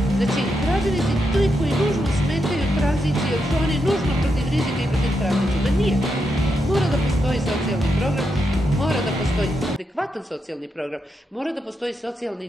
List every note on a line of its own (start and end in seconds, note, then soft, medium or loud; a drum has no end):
0.10 0.27 C2 medium
0.10 0.26 C3 medium
0.10 0.26 G3 medium
0.10 open hi-hat soft
0.28 0.44 C2 medium
0.28 0.44 C3 medium
0.28 0.45 G3 medium
0.28 0.45 C4 medium
0.28 snare loud
0.28 open hi-hat medium
0.45 0.62 D1 medium
0.45 0.62 D2 medium
0.45 0.63 A2 medium
0.45 0.63 D3 medium
0.45 open hi-hat soft
0.62 0.98 D1 medium
0.62 0.80 D2 medium
0.62 0.81 A2 medium
0.62 0.81 D3 medium
0.62 kick loud
0.62 open hi-hat medium
0.81 0.98 D2 medium
0.81 0.98 A2 medium
0.81 open hi-hat medium
0.98 1.15 D1 medium
0.98 snare loud
0.98 open hi-hat medium
1.02 1.17 D2 medium
1.02 1.17 A2 medium
1.16 1.33 D1 medium
1.16 1.35 D2 medium
1.16 1.35 A2 medium
1.16 kick medium
1.16 open hi-hat soft
1.20 1.35 D3 medium
1.33 1.51 D1 medium
1.33 1.52 D2 medium
1.33 1.52 A2 medium
1.33 kick loud
1.33 open hi-hat medium
1.52 1.70 D1 medium
1.52 1.70 D2 medium
1.52 1.70 A2 medium
1.52 open hi-hat soft
1.70 1.89 D1 medium
1.70 1.88 D2 medium
1.70 1.88 A2 medium
1.70 1.88 D3 medium
1.70 snare loud
1.70 open hi-hat medium
1.88 2.06 C2 medium
1.88 2.05 D2 medium
1.88 2.05 A2 medium
1.88 open hi-hat soft
2.06 2.41 G1 medium
2.06 2.24 G2 medium
2.06 2.24 D3 medium
2.06 2.25 G3 medium
2.06 kick loud
2.06 open hi-hat medium
2.24 2.41 G2 medium
2.24 2.41 D3 medium
2.24 open hi-hat soft
2.43 2.60 G1 medium
2.43 2.59 G2 medium
2.43 2.59 D3 medium
2.43 snare loud
2.43 open hi-hat medium
2.60 2.78 G1 medium
2.60 2.78 G2 medium
2.60 2.78 D3 medium
2.60 2.78 G3 medium
2.60 kick medium
2.60 open hi-hat soft
2.78 2.96 G1 medium
2.78 2.95 G2 medium
2.78 2.95 D3 medium
2.78 kick loud
2.78 open hi-hat medium
2.97 3.14 G1 medium
2.97 3.12 G2 medium
2.97 3.13 D3 medium
2.97 open hi-hat soft
3.14 3.32 G1 medium
3.14 3.31 G2 medium
3.14 3.32 D3 medium
3.14 3.32 G3 medium
3.14 snare loud
3.14 open hi-hat medium
3.32 3.50 F1 medium
3.32 3.49 F2 medium
3.32 3.49 C3 medium
3.32 3.50 F3 medium
3.32 open hi-hat soft
3.51 3.85 F1 medium
3.51 3.68 F2 medium
3.51 3.68 C3 medium
3.51 3.68 F3 loud
3.51 kick loud
3.51 open hi-hat medium
3.69 3.85 F2 medium
3.69 3.85 C3 medium
3.69 open hi-hat soft
3.87 4.04 F1 medium
3.87 4.03 F2 medium
3.87 4.04 C3 medium
3.87 snare medium
3.87 open hi-hat medium
4.04 4.21 F1 medium
4.04 4.21 F2 medium
4.04 4.22 C3 medium
4.04 4.22 F3 medium
4.04 kick medium
4.04 open hi-hat soft
4.22 4.39 F1 medium
4.22 4.39 F2 medium
4.22 4.39 C3 medium
4.22 kick loud
4.22 open hi-hat medium
4.40 4.57 F1 medium
4.40 4.57 F2 medium
4.40 4.57 C3 medium
4.40 open hi-hat soft
4.58 4.75 F1 medium
4.58 4.76 F2 medium
4.58 4.76 C3 medium
4.58 4.76 F3 medium
4.58 snare medium
4.58 open hi-hat medium
4.76 4.93 D1 medium
4.76 4.93 F2 medium
4.76 4.93 C3 medium
4.76 open hi-hat soft
4.94 5.28 C2 medium
4.94 5.12 C3 medium
4.94 5.12 G3 loud
4.94 5.12 C4 loud
4.94 kick loud
4.94 open hi-hat medium
5.12 5.29 C3 medium
5.12 5.29 G3 medium
5.12 open hi-hat soft
5.29 5.47 C2 medium
5.29 5.48 C3 medium
5.29 5.48 G3 medium
5.29 snare loud
5.29 open hi-hat medium
5.47 5.65 C2 medium
5.47 5.66 C3 medium
5.47 5.66 G3 medium
5.47 5.66 C4 medium
5.47 kick medium
5.47 open hi-hat soft
5.65 5.83 C2 medium
5.65 5.83 C3 medium
5.65 5.83 G3 medium
5.65 kick loud
5.65 open hi-hat medium
5.84 6.01 C2 medium
5.84 6.00 C3 medium
5.84 6.01 G3 medium
5.84 open hi-hat soft
6.02 6.20 C2 medium
6.02 6.19 C3 medium
6.02 6.19 G3 medium
6.02 6.20 C4 medium
6.02 snare loud
6.02 open hi-hat medium
6.20 6.37 D1 medium
6.20 6.37 D2 medium
6.20 6.37 A2 medium
6.20 6.38 D3 medium
6.20 open hi-hat soft
6.37 6.72 D1 medium
6.37 6.55 D2 medium
6.37 6.55 A2 medium
6.37 6.56 D3 medium
6.37 kick medium
6.37 open hi-hat medium
6.56 6.73 D2 medium
6.56 6.73 A2 medium
6.56 open hi-hat soft
6.74 6.91 D1 medium
6.74 6.90 D2 medium
6.74 6.91 A2 medium
6.74 snare loud
6.74 open hi-hat medium
6.92 7.09 D1 medium
6.92 7.09 D2 medium
6.92 7.10 A2 medium
6.92 7.10 D3 medium
6.92 kick medium
6.92 open hi-hat medium
7.09 7.27 D1 medium
7.09 7.27 D2 medium
7.09 7.27 A2 medium
7.09 kick loud
7.09 open hi-hat medium
7.28 7.45 D1 medium
7.28 7.45 D2 medium
7.28 7.45 A2 medium
7.28 open hi-hat soft
7.46 7.63 D1 medium
7.46 7.63 D2 medium
7.46 7.63 A2 medium
7.46 7.64 D3 medium
7.46 snare loud
7.46 open hi-hat medium
7.63 7.81 F1 medium
7.63 7.81 D2 medium
7.63 7.81 A2 medium
7.63 open hi-hat soft
7.81 8.16 G1 medium
7.81 7.99 G2 medium
7.81 7.99 D3 medium
7.81 8.00 G3 medium
7.81 kick loud
7.81 open hi-hat medium
7.99 8.17 G2 medium
7.99 8.17 D3 medium
7.99 open hi-hat soft
8.17 8.35 G1 medium
8.17 8.35 G2 medium
8.17 8.35 D3 medium
8.17 snare medium
8.17 open hi-hat medium
8.35 8.53 G1 medium
8.35 8.54 G2 medium
8.35 8.54 D3 medium
8.35 8.54 G3 medium
8.35 kick medium
8.35 open hi-hat soft
8.53 8.70 G1 medium
8.53 8.71 G2 medium
8.53 8.71 D3 medium
8.53 kick loud
8.53 open hi-hat medium
8.71 8.89 G1 medium
8.71 8.88 G2 medium
8.71 8.88 D3 medium
8.71 open hi-hat soft
8.89 9.07 G1 medium
8.89 9.07 G2 medium
8.89 9.07 D3 medium
8.89 9.07 G3 medium
8.89 snare medium
8.89 open hi-hat medium
9.07 9.24 F1 medium
9.07 9.25 F2 medium
9.07 9.25 C3 loud
9.07 9.25 F3 medium
9.07 open hi-hat soft
9.25 9.60 F1 medium
9.25 9.43 F2 medium
9.25 9.43 C3 medium
9.25 9.43 F3 medium
9.25 kick medium
9.25 open hi-hat medium
9.43 9.60 F2 medium
9.43 9.60 C3 medium
9.43 open hi-hat medium
9.61 9.76 F1 medium
9.61 9.76 F2 medium
9.61 9.76 C3 medium
9.61 snare medium
9.61 open hi-hat medium